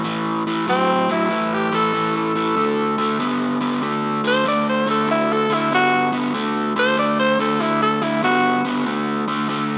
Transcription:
0.04 A2 E3
0.47 A2 E3
0.67 A2 F#3 C4
1.09 A2 F#3 E4
1.30 A2 E3
1.53 G4
1.72 A2 E3 A4
1.94 A2 E3
2.17 A4
2.35 A2 E3
2.57 D3 A3
2.98 D3 A3
3.19 D3 B3
3.61 D3 B3
3.82 D3 A3
4.24 D3 A3 C5
4.45 D3 A3 D5
4.69 C5
4.86 D3 A3
4.90 A4
5.07 D3 A3 E4
5.32 A4
5.50 D3 A3 E4
5.71 D3 B3 F#4
6.12 D3 B3
6.34 D3 A3
6.76 D3 A3 C5
6.97 D3 A3 D5
7.19 C5
7.39 D3 A3 A4
7.60 D3 A3 E4
7.82 A4
8.02 D3 A3 E4
8.23 D3 B3 F#4
8.65 D3 B3
8.86 D3 A3
9.28 D3 A3
9.49 D3 A3

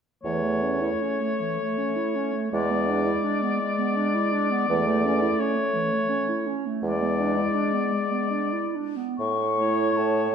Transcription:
0.23 E2 E3 A3 C#5
0.43 A3
0.63 C#4
0.82 E4
1.02 C#4
1.21 A3
1.41 E3
1.59 A3
1.78 C#4
1.96 E4
2.16 C#4
2.33 A3
2.52 E2 G#3 D5
2.70 B3
2.89 D4
3.06 E4
3.24 D4
3.42 B3
3.60 G#3
3.79 B3
3.96 D4
4.14 E4
4.33 D4
4.51 B3
4.68 E2 E3 A3
4.88 A3
5.05 C#4
5.22 E4
5.39 C#4 C#5
5.57 A3
5.74 E3
5.93 A3
6.09 C#4
6.29 E4
6.47 C#4
6.67 A3
6.82 E2 G#3 D5
7.02 B3
7.19 D4
7.38 E4
7.55 D4
7.73 B3
7.92 G#3
8.12 B3
8.30 D4
8.53 E4
8.75 D4
8.96 B3
9.18 A2 C#6
9.57 A3 E4 C#5
9.97 A2 A5

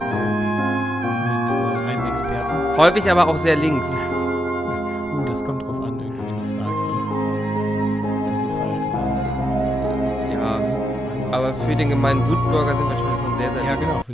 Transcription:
Already playing: G3 A#3 C4 E4 G5 C6
0.11 G#2 G#3 F4 G#5 C6
0.58 C4 F4
1.02 A#2 A#3 F4 G5 C#6
1.27 G#5
1.49 C#4 G4 G5
1.75 F5
1.97 C2 A#3 G4 E5 C#6
2.24 G5
2.48 C#4 G4 F5
2.76 G5
3.00 F2 G#3 F4 F5 C6
3.57 C3
4.11 C4 G#4
4.65 G#3
5.17 C4 G#4
5.69 C3
6.16 G#1 G#2 G#3 D#4 C5
6.40 C4 G#4
6.64 D#3 G#3 D#4 C5 C6
6.86 C4 G#4
7.08 G#3 C4 D#4 G#4 C5 A#5
7.32 C4 G#4
7.55 G#3 D#4 C5
7.79 C4 G#4
8.02 G#3 C4 D#4 G#4 C5 G#5
8.25 C4 G#4
8.48 D#3 G#3 D#4 C5
8.71 C4 G#4
8.93 C2 C3 G#3 D#4 C5 F5
9.16 C4 G#4
9.37 C3 G#3 D#4 C5 D#5
9.61 C4 G#4
9.84 G#3 C4 D#4 G#4 C5
10.07 C4 G#4
10.30 G#3 D#4 C5
10.51 C4 G#4
10.73 G#3 C4 D#4 G#4 C5
10.94 C4 G#4
11.15 C3 G#3 D#4 C5
11.36 C4 G#4
11.59 A#1 A#2 A#3 F4 C#5
11.80 C#4 A#4
12.00 F2 A#3 F4 C#6
12.05 C#5
12.22 C#4 A#4
12.43 A#3 C#4 F4 C#5 C6
12.66 C#4 A#4
12.87 A#3 F4 C#5
13.10 C#4 A#4
13.32 A#3 C#4 F4 C#5 A#5
13.54 C#4 A#4
13.76 F2 A#3 F4 C#5
13.98 C#4

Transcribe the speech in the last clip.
äh, mit äh, einem Experten. Häufig aber auch sehr links. Uh, das kommt drauf an, irgendwie, wenn du fragst, ne? Das ist halt, äh, Ja, Ne? Also, aber für den gemeinen Wutbürger sind wir schon sehr, sehr ja, links. genau. Für